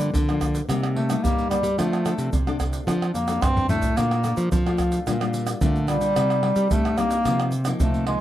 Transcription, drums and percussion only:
0.00 pandeiro medium
0.00 shaker medium
0.15 pandeiro medium
0.15 shaker medium
0.15 surdo loud
0.29 pandeiro soft
0.29 tamborim medium
0.29 shaker soft
0.41 pandeiro medium
0.41 tamborim medium
0.41 shaker medium
0.41 surdo medium
0.55 pandeiro medium
0.55 shaker medium
0.70 pandeiro medium
0.70 tamborim medium
0.70 shaker medium
0.70 surdo medium
0.83 pandeiro soft
0.83 tamborim medium
0.83 shaker soft
0.96 pandeiro medium
1.10 pandeiro medium
1.10 tamborim medium
1.10 shaker medium
1.25 pandeiro medium
1.25 shaker medium
1.25 surdo loud
1.38 pandeiro soft
1.38 shaker soft
1.51 pandeiro medium
1.51 tamborim medium
1.51 shaker medium
1.64 pandeiro medium
1.64 shaker medium
1.79 pandeiro medium
1.79 tamborim medium
1.79 shaker medium
1.79 surdo medium
1.93 pandeiro soft
1.93 tamborim medium
1.93 shaker soft
2.06 pandeiro medium
2.06 tamborim medium
2.06 shaker medium
2.18 pandeiro medium
2.18 shaker medium
2.33 pandeiro medium
2.33 shaker medium
2.33 surdo loud
2.47 pandeiro soft
2.47 tamborim medium
2.47 shaker soft
2.60 pandeiro medium
2.60 tamborim medium
2.60 shaker medium
2.60 surdo medium
2.73 pandeiro medium
2.73 shaker medium
2.88 pandeiro medium
2.88 tamborim medium
2.88 shaker medium
2.88 surdo medium
3.02 pandeiro soft
3.02 tamborim medium
3.02 shaker soft
3.15 pandeiro medium
3.15 shaker medium
3.28 pandeiro medium
3.28 tamborim medium
3.28 shaker medium
3.42 pandeiro medium
3.42 tamborim medium
3.42 shaker medium
3.42 surdo loud
3.57 surdo medium
3.57 pandeiro soft
3.57 shaker soft
3.69 surdo medium
3.69 pandeiro medium
3.69 shaker medium
3.82 pandeiro medium
3.82 shaker medium
3.82 surdo medium
3.97 pandeiro medium
3.97 tamborim medium
3.97 shaker medium
3.97 surdo medium
4.11 pandeiro soft
4.11 tamborim medium
4.11 shaker soft
4.24 pandeiro medium
4.24 tamborim medium
4.24 shaker medium
4.37 pandeiro medium
4.37 shaker medium
4.52 pandeiro medium
4.52 shaker medium
4.52 surdo loud
4.67 pandeiro soft
4.67 tamborim medium
4.67 shaker soft
4.78 pandeiro medium
4.78 tamborim medium
4.78 shaker medium
4.78 surdo medium
4.92 pandeiro medium
4.92 shaker medium
5.07 pandeiro medium
5.07 tamborim medium
5.07 shaker medium
5.07 surdo medium
5.21 pandeiro soft
5.21 tamborim medium
5.21 shaker soft
5.34 pandeiro medium
5.34 shaker medium
5.47 pandeiro medium
5.47 tamborim medium
5.47 shaker medium
5.61 pandeiro medium
5.61 shaker medium
5.61 surdo loud
5.76 pandeiro soft
5.76 shaker soft
5.88 pandeiro medium
5.88 tamborim medium
5.88 shaker medium
6.01 pandeiro medium
6.01 shaker medium
6.16 pandeiro medium
6.16 tamborim medium
6.16 shaker medium
6.16 surdo medium
6.30 pandeiro soft
6.30 tamborim medium
6.30 shaker soft
6.43 pandeiro medium
6.43 tamborim medium
6.56 pandeiro medium
6.56 shaker medium
6.71 pandeiro medium
6.71 shaker medium
6.71 surdo loud
6.85 pandeiro soft
6.85 tamborim medium
6.85 shaker soft
6.98 pandeiro medium
6.98 tamborim medium
6.98 shaker medium
7.11 pandeiro medium
7.11 shaker loud
7.25 pandeiro medium
7.25 tamborim medium
7.25 shaker medium
7.25 surdo medium
7.40 pandeiro soft
7.40 tamborim medium
7.40 shaker soft
7.52 pandeiro medium
7.52 shaker medium
7.65 pandeiro medium
7.65 tamborim medium
7.65 shaker medium
7.80 pandeiro medium
7.80 shaker medium
7.80 surdo loud
7.94 pandeiro soft
7.94 shaker soft
8.07 pandeiro medium
8.07 tamborim medium

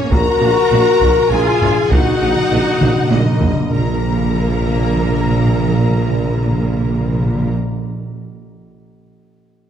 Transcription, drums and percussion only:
0.12 taiko loud
0.42 taiko rim soft
1.02 taiko medium
1.62 taiko low-mid medium
1.91 taiko loud
2.81 taiko mid medium
3.11 taiko high medium
3.41 taiko low loud

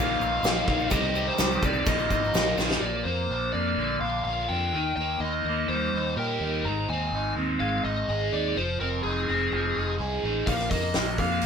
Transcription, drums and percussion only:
0.21 shaker medium
0.44 snare loud
0.44 crash medium
0.44 shaker loud
0.68 kick loud
0.79 shaker soft
0.90 kick loud
0.90 crash medium
0.90 shaker loud
1.15 shaker medium
1.38 snare loud
1.38 crash medium
1.38 shaker loud
1.51 shaker soft
1.62 kick loud
1.62 shaker medium
1.73 shaker soft
1.86 kick loud
1.86 crash medium
1.86 shaker loud
1.98 shaker soft
2.10 kick medium
2.10 shaker medium
2.24 shaker soft
2.34 snare loud
2.34 crash medium
2.34 shaker medium
2.58 snare medium
2.58 shaker medium
2.71 snare loud
10.47 kick medium
10.47 open hi-hat medium
10.59 snare soft
10.71 kick medium
10.71 open hi-hat medium
10.94 snare loud
10.94 open hi-hat medium
11.18 kick medium
11.18 open hi-hat medium
11.41 open hi-hat medium

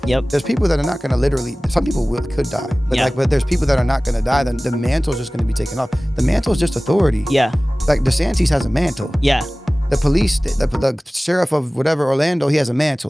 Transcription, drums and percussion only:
0.03 kick loud
0.30 open hi-hat medium
0.57 kick loud
0.84 open hi-hat medium
1.10 kick loud
1.37 open hi-hat medium
1.64 kick loud
1.91 open hi-hat medium
2.18 kick loud
2.44 open hi-hat medium
2.71 kick loud
2.98 open hi-hat medium
3.25 kick loud
3.52 open hi-hat medium
3.78 kick loud
4.05 open hi-hat medium
4.32 kick loud
4.59 open hi-hat medium
4.85 kick loud
5.12 open hi-hat medium
5.39 kick loud
5.66 open hi-hat medium
5.93 kick loud
6.19 open hi-hat medium
6.46 kick loud
6.73 open hi-hat medium
7.00 kick loud
7.27 open hi-hat medium
7.53 kick loud
7.80 open hi-hat medium
8.07 kick loud
8.34 open hi-hat medium
8.60 kick loud
8.87 open hi-hat medium
9.14 kick loud
9.41 open hi-hat medium
9.68 kick loud
9.94 open hi-hat medium
10.21 kick loud
10.48 open hi-hat medium
10.75 kick loud

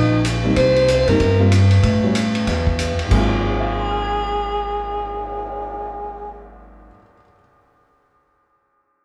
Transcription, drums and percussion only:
0.25 hi-hat pedal soft
0.25 ride medium
0.56 kick soft
0.56 ride medium
0.76 ride soft
0.88 hi-hat pedal medium
0.88 ride medium
1.08 ride soft
1.20 kick soft
1.20 ride soft
1.52 hi-hat pedal soft
1.52 ride medium
1.71 ride soft
1.83 kick soft
1.83 ride soft
2.15 hi-hat pedal soft
2.15 ride medium
2.35 ride soft
2.47 kick soft
2.47 snare soft
2.47 ride medium
2.67 kick soft
2.79 hi-hat pedal soft
2.79 ride medium
2.99 ride soft
3.11 kick soft
3.11 crash medium
3.31 cymbal swell soft

